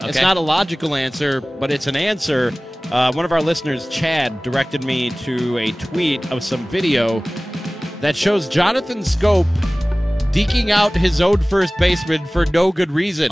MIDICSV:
0, 0, Header, 1, 7, 480
1, 0, Start_track
1, 0, Key_signature, 0, "minor"
1, 0, Tempo, 566038
1, 9, Time_signature, 4, 2, 24, 8
1, 10630, End_track
2, 0, Start_track
2, 0, Title_t, "Digital synth lead"
2, 0, Program_c, 0, 84
2, 8168, Note_on_c, 0, 74, 99
2, 8852, Note_off_c, 0, 74, 0
2, 8889, Note_on_c, 0, 79, 94
2, 9092, Note_off_c, 0, 79, 0
2, 9130, Note_on_c, 0, 81, 93
2, 9225, Note_off_c, 0, 81, 0
2, 9280, Note_on_c, 0, 81, 76
2, 9337, Note_off_c, 0, 81, 0
2, 9848, Note_on_c, 0, 81, 93
2, 10070, Note_off_c, 0, 81, 0
2, 10089, Note_on_c, 0, 81, 95
2, 10293, Note_off_c, 0, 81, 0
2, 10630, End_track
3, 0, Start_track
3, 0, Title_t, "Ambient pad"
3, 0, Program_c, 1, 92
3, 0, Note_on_c, 1, 72, 87
3, 0, Note_on_c, 1, 79, 73
3, 5, Note_on_c, 1, 69, 83
3, 523, Note_on_c, 1, 76, 72
3, 891, Note_off_c, 1, 72, 0
3, 1279, Note_on_c, 1, 83, 77
3, 1500, Note_off_c, 1, 79, 0
3, 3848, Note_on_c, 1, 65, 90
3, 4499, Note_off_c, 1, 76, 0
3, 4524, Note_on_c, 1, 72, 89
3, 4560, Note_off_c, 1, 83, 0
3, 4773, Note_off_c, 1, 69, 0
3, 5129, Note_on_c, 1, 79, 89
3, 6729, Note_off_c, 1, 65, 0
3, 6729, Note_off_c, 1, 72, 0
3, 6731, Note_off_c, 1, 79, 0
3, 7687, Note_on_c, 1, 69, 81
3, 8031, Note_on_c, 1, 76, 83
3, 9023, Note_on_c, 1, 83, 88
3, 10630, Note_off_c, 1, 69, 0
3, 10630, Note_off_c, 1, 76, 0
3, 10630, Note_off_c, 1, 83, 0
3, 10630, End_track
4, 0, Start_track
4, 0, Title_t, "Grand piano"
4, 0, Program_c, 2, 0
4, 1208, Note_on_c, 2, 60, 91
4, 1208, Note_on_c, 2, 64, 86
4, 1208, Note_on_c, 2, 67, 84
4, 1208, Note_on_c, 2, 71, 104
4, 1397, Note_off_c, 2, 60, 0
4, 1397, Note_off_c, 2, 64, 0
4, 1397, Note_off_c, 2, 67, 0
4, 1397, Note_off_c, 2, 71, 0
4, 3128, Note_on_c, 2, 60, 96
4, 3128, Note_on_c, 2, 67, 88
4, 3128, Note_on_c, 2, 71, 107
4, 3129, Note_on_c, 2, 64, 88
4, 3317, Note_off_c, 2, 60, 0
4, 3317, Note_off_c, 2, 64, 0
4, 3317, Note_off_c, 2, 67, 0
4, 3317, Note_off_c, 2, 71, 0
4, 5048, Note_on_c, 2, 60, 99
4, 5048, Note_on_c, 2, 64, 89
4, 5048, Note_on_c, 2, 67, 91
4, 5048, Note_on_c, 2, 69, 110
4, 5237, Note_off_c, 2, 60, 0
4, 5237, Note_off_c, 2, 64, 0
4, 5237, Note_off_c, 2, 67, 0
4, 5237, Note_off_c, 2, 69, 0
4, 6969, Note_on_c, 2, 60, 98
4, 6969, Note_on_c, 2, 67, 88
4, 6969, Note_on_c, 2, 69, 111
4, 6970, Note_on_c, 2, 64, 91
4, 7427, Note_off_c, 2, 60, 0
4, 7427, Note_off_c, 2, 67, 0
4, 7427, Note_off_c, 2, 69, 0
4, 7428, Note_off_c, 2, 64, 0
4, 7449, Note_on_c, 2, 60, 76
4, 7449, Note_on_c, 2, 64, 70
4, 7449, Note_on_c, 2, 67, 70
4, 7449, Note_on_c, 2, 69, 82
4, 7637, Note_off_c, 2, 60, 0
4, 7637, Note_off_c, 2, 64, 0
4, 7637, Note_off_c, 2, 67, 0
4, 7637, Note_off_c, 2, 69, 0
4, 8889, Note_on_c, 2, 67, 93
4, 8890, Note_on_c, 2, 60, 99
4, 8890, Note_on_c, 2, 64, 90
4, 8890, Note_on_c, 2, 71, 110
4, 9077, Note_off_c, 2, 67, 0
4, 9078, Note_off_c, 2, 60, 0
4, 9078, Note_off_c, 2, 64, 0
4, 9078, Note_off_c, 2, 71, 0
4, 10630, End_track
5, 0, Start_track
5, 0, Title_t, "Analog synth bass"
5, 0, Program_c, 3, 38
5, 7, Note_on_c, 3, 33, 94
5, 233, Note_off_c, 3, 33, 0
5, 246, Note_on_c, 3, 40, 91
5, 373, Note_off_c, 3, 40, 0
5, 397, Note_on_c, 3, 36, 99
5, 474, Note_off_c, 3, 36, 0
5, 486, Note_on_c, 3, 33, 90
5, 713, Note_off_c, 3, 33, 0
5, 727, Note_on_c, 3, 33, 92
5, 954, Note_off_c, 3, 33, 0
5, 966, Note_on_c, 3, 33, 98
5, 1193, Note_off_c, 3, 33, 0
5, 1447, Note_on_c, 3, 33, 96
5, 1674, Note_off_c, 3, 33, 0
5, 1687, Note_on_c, 3, 31, 94
5, 2393, Note_off_c, 3, 31, 0
5, 2406, Note_on_c, 3, 33, 97
5, 2633, Note_off_c, 3, 33, 0
5, 3606, Note_on_c, 3, 33, 98
5, 3833, Note_off_c, 3, 33, 0
5, 3846, Note_on_c, 3, 29, 97
5, 4073, Note_off_c, 3, 29, 0
5, 4085, Note_on_c, 3, 36, 94
5, 4213, Note_off_c, 3, 36, 0
5, 4237, Note_on_c, 3, 33, 96
5, 4314, Note_off_c, 3, 33, 0
5, 4326, Note_on_c, 3, 29, 97
5, 4553, Note_off_c, 3, 29, 0
5, 4567, Note_on_c, 3, 29, 96
5, 4794, Note_off_c, 3, 29, 0
5, 4807, Note_on_c, 3, 29, 100
5, 5034, Note_off_c, 3, 29, 0
5, 5288, Note_on_c, 3, 29, 100
5, 5514, Note_off_c, 3, 29, 0
5, 5528, Note_on_c, 3, 36, 96
5, 6234, Note_off_c, 3, 36, 0
5, 6248, Note_on_c, 3, 29, 96
5, 6474, Note_off_c, 3, 29, 0
5, 7688, Note_on_c, 3, 33, 95
5, 7814, Note_off_c, 3, 33, 0
5, 7838, Note_on_c, 3, 40, 99
5, 8154, Note_off_c, 3, 40, 0
5, 8168, Note_on_c, 3, 31, 96
5, 8294, Note_off_c, 3, 31, 0
5, 8317, Note_on_c, 3, 33, 97
5, 8634, Note_off_c, 3, 33, 0
5, 8648, Note_on_c, 3, 31, 101
5, 9014, Note_off_c, 3, 31, 0
5, 9278, Note_on_c, 3, 33, 98
5, 9494, Note_off_c, 3, 33, 0
5, 10477, Note_on_c, 3, 31, 98
5, 10630, Note_off_c, 3, 31, 0
5, 10630, End_track
6, 0, Start_track
6, 0, Title_t, "Riser"
6, 0, Program_c, 4, 103
6, 8, Note_on_c, 4, 60, 77
6, 6729, Note_off_c, 4, 60, 0
6, 10630, End_track
7, 0, Start_track
7, 0, Title_t, "Drums"
7, 8, Note_on_c, 9, 38, 47
7, 8, Note_on_c, 9, 42, 78
7, 93, Note_off_c, 9, 38, 0
7, 93, Note_off_c, 9, 42, 0
7, 248, Note_on_c, 9, 42, 67
7, 333, Note_off_c, 9, 42, 0
7, 399, Note_on_c, 9, 42, 37
7, 484, Note_off_c, 9, 42, 0
7, 489, Note_on_c, 9, 38, 49
7, 489, Note_on_c, 9, 42, 77
7, 573, Note_off_c, 9, 38, 0
7, 573, Note_off_c, 9, 42, 0
7, 729, Note_on_c, 9, 37, 55
7, 729, Note_on_c, 9, 42, 70
7, 813, Note_off_c, 9, 37, 0
7, 813, Note_off_c, 9, 42, 0
7, 968, Note_on_c, 9, 38, 52
7, 968, Note_on_c, 9, 42, 82
7, 1052, Note_off_c, 9, 38, 0
7, 1052, Note_off_c, 9, 42, 0
7, 1119, Note_on_c, 9, 42, 68
7, 1203, Note_off_c, 9, 42, 0
7, 1449, Note_on_c, 9, 38, 54
7, 1449, Note_on_c, 9, 42, 80
7, 1534, Note_off_c, 9, 38, 0
7, 1534, Note_off_c, 9, 42, 0
7, 1599, Note_on_c, 9, 42, 49
7, 1644, Note_off_c, 9, 42, 0
7, 1644, Note_on_c, 9, 42, 67
7, 1689, Note_off_c, 9, 42, 0
7, 1689, Note_on_c, 9, 42, 67
7, 1774, Note_off_c, 9, 42, 0
7, 1929, Note_on_c, 9, 38, 25
7, 1929, Note_on_c, 9, 42, 81
7, 1967, Note_off_c, 9, 38, 0
7, 1967, Note_on_c, 9, 38, 29
7, 2003, Note_off_c, 9, 38, 0
7, 2003, Note_on_c, 9, 38, 32
7, 2014, Note_off_c, 9, 42, 0
7, 2041, Note_off_c, 9, 38, 0
7, 2041, Note_on_c, 9, 38, 36
7, 2079, Note_off_c, 9, 38, 0
7, 2079, Note_on_c, 9, 38, 40
7, 2101, Note_off_c, 9, 38, 0
7, 2101, Note_on_c, 9, 38, 45
7, 2124, Note_off_c, 9, 38, 0
7, 2124, Note_on_c, 9, 38, 50
7, 2147, Note_off_c, 9, 38, 0
7, 2147, Note_on_c, 9, 38, 52
7, 2169, Note_on_c, 9, 42, 71
7, 2231, Note_off_c, 9, 38, 0
7, 2254, Note_off_c, 9, 42, 0
7, 2318, Note_on_c, 9, 42, 37
7, 2403, Note_off_c, 9, 42, 0
7, 2409, Note_on_c, 9, 38, 60
7, 2409, Note_on_c, 9, 42, 79
7, 2493, Note_off_c, 9, 38, 0
7, 2493, Note_off_c, 9, 42, 0
7, 2649, Note_on_c, 9, 37, 52
7, 2649, Note_on_c, 9, 42, 72
7, 2734, Note_off_c, 9, 37, 0
7, 2734, Note_off_c, 9, 42, 0
7, 2888, Note_on_c, 9, 38, 67
7, 2888, Note_on_c, 9, 42, 81
7, 2973, Note_off_c, 9, 38, 0
7, 2973, Note_off_c, 9, 42, 0
7, 3038, Note_on_c, 9, 42, 67
7, 3123, Note_off_c, 9, 42, 0
7, 3367, Note_on_c, 9, 38, 68
7, 3367, Note_on_c, 9, 42, 79
7, 3452, Note_off_c, 9, 38, 0
7, 3452, Note_off_c, 9, 42, 0
7, 3518, Note_on_c, 9, 42, 50
7, 3562, Note_off_c, 9, 42, 0
7, 3562, Note_on_c, 9, 42, 64
7, 3606, Note_off_c, 9, 42, 0
7, 3606, Note_on_c, 9, 42, 70
7, 3691, Note_off_c, 9, 42, 0
7, 3847, Note_on_c, 9, 38, 73
7, 3847, Note_on_c, 9, 42, 79
7, 3932, Note_off_c, 9, 38, 0
7, 3932, Note_off_c, 9, 42, 0
7, 4087, Note_on_c, 9, 42, 69
7, 4162, Note_on_c, 9, 38, 76
7, 4172, Note_off_c, 9, 42, 0
7, 4239, Note_on_c, 9, 42, 37
7, 4247, Note_off_c, 9, 38, 0
7, 4323, Note_off_c, 9, 42, 0
7, 4329, Note_on_c, 9, 38, 75
7, 4329, Note_on_c, 9, 42, 78
7, 4414, Note_off_c, 9, 38, 0
7, 4414, Note_off_c, 9, 42, 0
7, 4568, Note_on_c, 9, 38, 81
7, 4568, Note_on_c, 9, 42, 67
7, 4653, Note_off_c, 9, 38, 0
7, 4653, Note_off_c, 9, 42, 0
7, 4809, Note_on_c, 9, 38, 82
7, 4809, Note_on_c, 9, 42, 84
7, 4894, Note_off_c, 9, 38, 0
7, 4894, Note_off_c, 9, 42, 0
7, 4959, Note_on_c, 9, 42, 69
7, 5043, Note_off_c, 9, 42, 0
7, 5049, Note_on_c, 9, 38, 87
7, 5133, Note_off_c, 9, 38, 0
7, 5288, Note_on_c, 9, 38, 86
7, 5288, Note_on_c, 9, 42, 81
7, 5373, Note_off_c, 9, 38, 0
7, 5373, Note_off_c, 9, 42, 0
7, 5437, Note_on_c, 9, 42, 50
7, 5482, Note_off_c, 9, 42, 0
7, 5482, Note_on_c, 9, 42, 66
7, 5527, Note_off_c, 9, 42, 0
7, 5527, Note_on_c, 9, 38, 90
7, 5527, Note_on_c, 9, 42, 70
7, 5611, Note_off_c, 9, 38, 0
7, 5611, Note_off_c, 9, 42, 0
7, 5768, Note_on_c, 9, 38, 91
7, 5768, Note_on_c, 9, 42, 78
7, 5843, Note_off_c, 9, 38, 0
7, 5843, Note_on_c, 9, 38, 81
7, 5853, Note_off_c, 9, 42, 0
7, 5928, Note_off_c, 9, 38, 0
7, 6008, Note_on_c, 9, 42, 70
7, 6093, Note_off_c, 9, 42, 0
7, 6158, Note_on_c, 9, 38, 85
7, 6158, Note_on_c, 9, 42, 37
7, 6242, Note_off_c, 9, 38, 0
7, 6242, Note_off_c, 9, 42, 0
7, 6249, Note_on_c, 9, 38, 94
7, 6249, Note_on_c, 9, 42, 76
7, 6334, Note_off_c, 9, 38, 0
7, 6334, Note_off_c, 9, 42, 0
7, 6398, Note_on_c, 9, 38, 87
7, 6483, Note_off_c, 9, 38, 0
7, 6489, Note_on_c, 9, 38, 102
7, 6489, Note_on_c, 9, 42, 66
7, 6574, Note_off_c, 9, 38, 0
7, 6574, Note_off_c, 9, 42, 0
7, 6638, Note_on_c, 9, 38, 91
7, 6723, Note_off_c, 9, 38, 0
7, 7689, Note_on_c, 9, 36, 121
7, 7690, Note_on_c, 9, 42, 84
7, 7690, Note_on_c, 9, 49, 105
7, 7774, Note_off_c, 9, 36, 0
7, 7775, Note_off_c, 9, 42, 0
7, 7775, Note_off_c, 9, 49, 0
7, 7838, Note_on_c, 9, 42, 57
7, 7923, Note_off_c, 9, 42, 0
7, 7929, Note_on_c, 9, 46, 64
7, 8014, Note_off_c, 9, 46, 0
7, 8168, Note_on_c, 9, 38, 119
7, 8168, Note_on_c, 9, 42, 84
7, 8253, Note_off_c, 9, 38, 0
7, 8253, Note_off_c, 9, 42, 0
7, 8318, Note_on_c, 9, 42, 54
7, 8403, Note_off_c, 9, 42, 0
7, 8409, Note_on_c, 9, 37, 56
7, 8494, Note_off_c, 9, 37, 0
7, 8648, Note_on_c, 9, 42, 84
7, 8733, Note_off_c, 9, 42, 0
7, 8798, Note_on_c, 9, 42, 56
7, 8883, Note_off_c, 9, 42, 0
7, 8888, Note_on_c, 9, 36, 111
7, 8888, Note_on_c, 9, 46, 63
7, 8973, Note_off_c, 9, 36, 0
7, 8973, Note_off_c, 9, 46, 0
7, 9128, Note_on_c, 9, 38, 118
7, 9128, Note_on_c, 9, 42, 84
7, 9213, Note_off_c, 9, 38, 0
7, 9213, Note_off_c, 9, 42, 0
7, 9279, Note_on_c, 9, 42, 55
7, 9363, Note_off_c, 9, 42, 0
7, 9518, Note_on_c, 9, 42, 39
7, 9603, Note_off_c, 9, 42, 0
7, 9607, Note_on_c, 9, 36, 122
7, 9608, Note_on_c, 9, 42, 83
7, 9692, Note_off_c, 9, 36, 0
7, 9693, Note_off_c, 9, 42, 0
7, 9758, Note_on_c, 9, 42, 58
7, 9843, Note_off_c, 9, 42, 0
7, 9849, Note_on_c, 9, 46, 64
7, 9933, Note_off_c, 9, 46, 0
7, 9997, Note_on_c, 9, 36, 109
7, 10082, Note_off_c, 9, 36, 0
7, 10088, Note_on_c, 9, 38, 124
7, 10088, Note_on_c, 9, 42, 80
7, 10173, Note_off_c, 9, 38, 0
7, 10173, Note_off_c, 9, 42, 0
7, 10238, Note_on_c, 9, 42, 57
7, 10322, Note_off_c, 9, 42, 0
7, 10568, Note_on_c, 9, 42, 82
7, 10630, Note_off_c, 9, 42, 0
7, 10630, End_track
0, 0, End_of_file